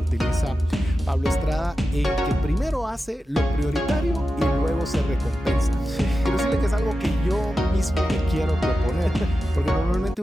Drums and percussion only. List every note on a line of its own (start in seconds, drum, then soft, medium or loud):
0.07 closed hi-hat medium
0.20 kick loud
0.20 closed hi-hat medium
0.47 closed hi-hat medium
0.60 closed hi-hat medium
0.73 kick loud
0.73 snare loud
0.73 closed hi-hat medium
0.99 open hi-hat medium
1.12 closed hi-hat medium
1.26 kick loud
1.26 closed hi-hat medium
1.52 closed hi-hat medium
1.65 closed hi-hat medium
1.78 kick loud
1.78 snare loud
1.78 closed hi-hat medium
2.05 closed hi-hat medium
2.18 closed hi-hat medium
2.31 kick loud
2.31 closed hi-hat medium
2.57 closed hi-hat medium
2.70 closed hi-hat medium
3.36 kick loud
3.36 closed hi-hat medium
3.62 closed hi-hat medium
3.75 closed hi-hat medium
3.89 kick loud
3.89 snare loud
3.89 closed hi-hat medium
4.15 closed hi-hat medium
4.28 closed hi-hat medium
4.41 kick loud
4.41 closed hi-hat medium
4.68 closed hi-hat medium
4.81 closed hi-hat medium
4.94 kick loud
4.94 snare loud
4.94 closed hi-hat medium
5.20 open hi-hat medium
5.33 closed hi-hat medium
5.47 kick loud
5.47 closed hi-hat medium
5.73 closed hi-hat medium
5.86 closed hi-hat medium
5.99 kick loud
5.99 snare loud
5.99 closed hi-hat medium
6.26 closed hi-hat medium
6.39 closed hi-hat medium
6.52 kick loud
6.52 closed hi-hat medium
6.78 closed hi-hat medium
6.91 closed hi-hat medium
7.04 kick loud
7.04 snare loud
7.04 closed hi-hat medium
7.31 open hi-hat medium
7.44 closed hi-hat medium
7.57 kick loud
7.57 closed hi-hat medium
7.83 closed hi-hat medium
7.97 closed hi-hat medium
8.10 kick loud
8.10 snare loud
8.10 closed hi-hat medium
8.36 closed hi-hat medium
8.49 closed hi-hat medium
8.62 kick loud
8.62 closed hi-hat medium
8.89 closed hi-hat medium
9.02 closed hi-hat medium
9.15 kick loud
9.15 snare loud
9.15 closed hi-hat medium
9.41 open hi-hat medium
9.55 closed hi-hat medium
9.68 kick loud
9.68 closed hi-hat medium
9.94 closed hi-hat medium
10.07 closed hi-hat medium